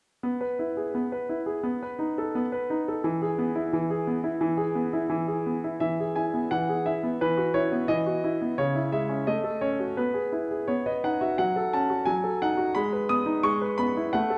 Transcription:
grand piano
0.23 B3
0.41 B4
0.59 E4
0.77 G#4
0.95 B3
1.12 B4
1.29 E4
1.46 G#4
1.63 B3
1.83 B4
1.99 D#4
2.18 A4
2.35 B3
2.52 B4
2.70 D#4
2.88 A4
3.04 E3
3.22 G#4
3.38 B3
3.55 E4
3.73 E3
3.90 G#4
4.07 B3
4.24 E4
4.41 E3
4.57 G#4
4.75 B3
4.93 E4
5.10 E3
5.28 G#4
5.46 B3
5.64 E4
5.80 E3 E5
6.00 G#4
6.16 E4 G#5
6.34 B3
6.51 E3 F#5
6.69 G#4
6.86 E4 E5
7.03 B3
7.21 E3 B4
7.37 F#4
7.54 E4 C#5
7.72 B3
7.88 E3 D#5
8.07 F#4
8.24 E4
8.42 B3
8.58 C#3 C#5
8.75 E4
8.92 G#3 E5
9.09 C#4
9.27 A3 D#5
9.44 A4
9.61 C#4 C#5
9.79 F#4
9.97 B3 B4
10.14 G#4
10.32 E4
10.51 G#4
10.68 B3 C#5
10.86 B4 D#5
11.04 D#4 F#5
11.21 F#4 E5
11.38 F#3 F#5
11.56 A4
11.73 C#4 A5
11.90 F#4
12.05 F#3 G#5
12.24 A4
12.42 D#4 F#5
12.57 F#4
12.75 G#3 B5
12.93 B4
13.09 B3 D#6
13.26 D#4
13.43 G#3 C#6
13.61 B4
13.78 B3 B5
13.97 E4
14.13 A3 F#5
14.30 A4

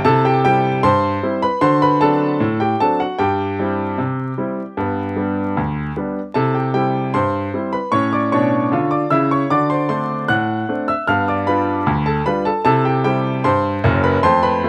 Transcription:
grand piano
0.05 C3 E4 A4 A5
0.25 G4 G5
0.45 G3 C4 E4 G4 G5
0.83 G2 C5 C6
1.23 G3 C4 E4
1.42 B4 B5
1.61 D3 F#4 C5 C6
1.82 B4 B5
2.01 F#3 C4 D4 A4 A5
2.40 A2
2.60 G4 G5
2.80 F#3 C4 D4 A4 A5
3.00 F#4 F#5
3.18 G2 G4 G5
3.59 G3 C4 E4
3.98 C3
4.38 G3 C4 E4
4.77 G2 B3
5.16 G3 B3 D4
5.57 D2
5.97 G3 B3 D4
6.34 C3 E4 A4 A5
6.54 G4 G5
6.74 G3 C4 E4 G4 G5
7.14 G2 C5 C6
7.54 G3 C4 E4
7.73 B4 B5
7.92 A2 C#4 C#5 C#6
8.13 D5 D6
8.32 B2 D4 C#5 C#6
8.72 D3 F4
8.91 D5 D6
9.10 C#3 E4 E5 E6
9.31 C#5 C#6
9.50 D3 F#4 D5 D6
9.70 C5 C6
9.89 A3 C4 D4 C5 C6
10.28 A2 F#5 F#6
10.69 A3 C4 D4
10.88 E5 E6
11.07 G2 B3 F5 F6
11.28 D5 D6
11.47 G3 D4 F4 B4 B5
11.86 D2
12.06 A4 A5
12.26 G3 D4 F4 B4 B5
12.45 A4 A5
12.65 C3 E4 A4 A5
12.85 G4 G5
13.04 G3 C4 E4 G4 G5
13.44 G2 C5 C6
13.84 F#1 F#2
14.04 B4 B5
14.23 F2 A3 C5 C6
14.43 B4 B5
14.63 F3 A3 F4

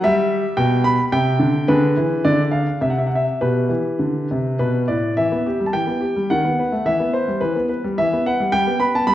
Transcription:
grand piano
0.04 G3 G4 E5
0.57 B2 G5
0.84 B5
1.12 C3 G5
1.39 D3
1.68 D3 G#4 B4
1.97 E3
2.24 D3 D5
2.51 F5
2.81 C3 E5
2.90 F#5
2.98 E5
3.06 F#5
3.15 E5
3.41 B2 G4 B4
3.69 E3
3.99 D3
4.31 C3
4.59 B2 B4
4.88 A2 D5
5.17 E3 E5
5.32 B3
5.46 G4
5.60 G3
5.66 A5
5.73 E3 G5
5.87 B3
6.01 G4
6.16 G3
6.30 D#3 F#5
6.45 B3
6.59 B4
6.72 A3
6.86 E3 E5
7.00 B3
7.13 B4 C5
7.28 G3
7.41 E3 B4
7.56 B3
7.69 B4
7.84 G3
7.98 E3 E5
8.13 B3
8.26 B4 F#5
8.40 G3
8.52 G3 G5
8.67 B3
8.80 B4 B5
8.95 B3 A5
9.07 G3 B5

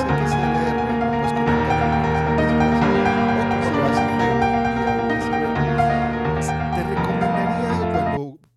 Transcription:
grand piano
Already playing: D#1 D#2 C4 G#4 C5 F5 G5 G#5
0.09 D2 A#4
0.20 A#3 G#4
0.32 G#5
0.43 A#3 G5
0.54 G#5
0.66 A#4
0.78 G#5
0.89 A#3 A#4
1.01 F5
1.13 A#3 A#4
1.24 G#5
1.36 A#3 A#4
1.46 D#1 D#2 A#4
1.59 A#3 G4
1.70 G5
1.81 A#3 F5
1.92 G5
2.04 A#4
2.15 G5
2.26 A#3 A#4
2.38 D#4 D#5
2.49 A#3 A#4
2.60 G5
2.72 A#3 A#4
2.82 G1 G2 A#4
2.94 A#3 G4
3.05 G5
3.17 A#3 F5
3.28 G5
3.40 A#4
3.51 G5
3.62 A#3 A#4
3.74 D4 D5
3.85 A#3 A#4
3.97 G5
4.08 A#3 A#4
4.19 C2 A#4
4.31 A#3 G4
4.42 G5
4.53 A#3 F5
4.65 G5
4.76 A#4
4.87 G5
4.98 A#3 A#4
5.10 D#4 D#5
5.21 A#3 A#4
5.33 G5
5.44 A#3 A#4
5.55 D2 A#4
5.67 A#3 F4
5.78 F5
5.90 A#3 D#5
6.02 F5
6.13 A#4
6.25 D#2 A#4
6.36 A#3 G4
6.48 G5
6.60 A#3 F5
6.72 G5
6.85 A#4
6.96 F1 F2 A#4
7.09 A#3 F4
7.21 F5
7.34 A#3 D#5
7.46 F5
7.58 A#4
7.70 F2 A4
7.82 A3 F4
7.94 F5
8.06 A3 D#5

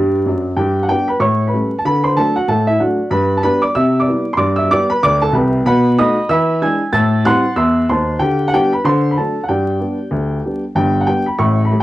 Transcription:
upright piano
Already playing: G2 G3 D4 B4 D5
0.26 F#2 F#3
0.57 G2 G4 G5
0.83 F#5
0.89 G3 B3 D4 G4 G5
1.08 B4 B5
1.20 A2 C#5 C#6
1.47 B4 B5
1.53 G3 A3 C#4
1.78 A5
1.85 D3 B4 B5
2.04 C5 C6
2.16 F#3 A3 D4 A4 A5
2.36 F#4 F#5
2.48 A2 A4 A5
2.67 E4 E5
2.79 F#3 A3 D4 F#4 D5 F#5
3.10 G2 B4 B5
3.37 A5
3.43 G3 B3 D4 B4 B5
3.62 D5 D6
3.75 C3 E5 E6
4.00 D5 D6
4.07 G3 B3 E4
4.33 G2 C6
4.37 D5 D6
4.56 E5 E6
4.71 G3 B3 G4 D5 D6
4.90 B4 B5
5.03 D2 D5 D6
5.22 A4 A5
5.32 C2 C3 B4 G5 B5
5.65 B2 B4 F#5 B5
5.98 A3 D#4 F#4 D#5 B5 D#6
6.29 E3 E5 B5 E6
6.61 G#3 D4 E4 G#5 E6 G#6
6.92 A2 A5 E6 A6
7.24 G3 C4 E4 F#5 C6 F#6
7.56 E2 E5 C6 E6
7.89 D#2 D#3 C5 A5 C6
8.19 D3 G4 G5
8.48 F#5
8.53 G3 B3 D4 G4 G5
8.73 B4 B5
8.84 D3 C5 C6
9.11 B5
9.17 F#3 A3 D4 A4 A5
9.44 F#5
9.49 G2 G4 D5 G5
9.80 G3 B3 D4
10.11 D2
10.45 G3 B3 D4
10.75 G1 G2 G5
11.01 F#5
11.07 G3 B3 D4 G5
11.26 B5
11.39 A1 A2 C#6
11.65 B5
11.71 G3 A3 A4

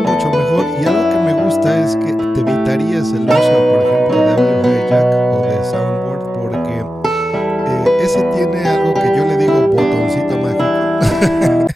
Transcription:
steel-string acoustic guitar
0.05 E2 A4
0.33 B4
0.57 D4 A4
0.86 F#2 E4
1.38 G2
1.66 A2
2.19 A3
2.47 A3 G4
3.28 B2 F#3 B3 D#4 B4
3.80 D#4
4.09 F#3 D#4
4.38 B3
4.64 B3
4.91 B2
5.43 F#3
5.73 F#3
6.53 E2
7.04 A4
7.33 G3 E4
7.86 B4
8.14 E2
8.65 G4
8.95 G3 G4
9.48 E4
9.77 E2 D4
10.30 G3
10.59 E3 E4
11.11 E4
11.42 B2

